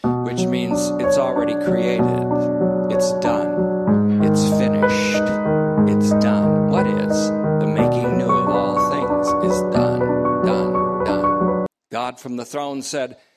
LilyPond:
<<
  \new Staff \with { instrumentName = "Grand piano" } { \time 4/4 \key b \dorian \tempo 4 = 62 << { r4 cis''8 r2 r8 | r4 b'8 r2 r8 | r8 cis'''8 r2. | } \\ { r1 | r1 | d''16 b'8 b'16 cis'''16 b'16 cis'''16 b'16 d''16 b'16 cis'''16 b'16 cis'''16 b'16 cis'''16 b'16 | } >> }
  \new Staff \with { instrumentName = "Grand piano" } { \clef bass \time 4/4 \key b \dorian \tuplet 3/2 { b,8 fis8 d'8~ d'8 d'8 fis8 b,8 d'8 fis8 cis''8 d'8 fis8 } | \tuplet 3/2 { gis,8 dis8 dis'8~ dis'8 dis'8 dis8 gis,8 dis'8 dis8 b'8 dis'8 dis8 } | \tuplet 3/2 { b,8 fis8 d'8~ d'8 d'8 fis8 b,8 d'8 fis8~ fis8 d'8 fis8 } | }
>>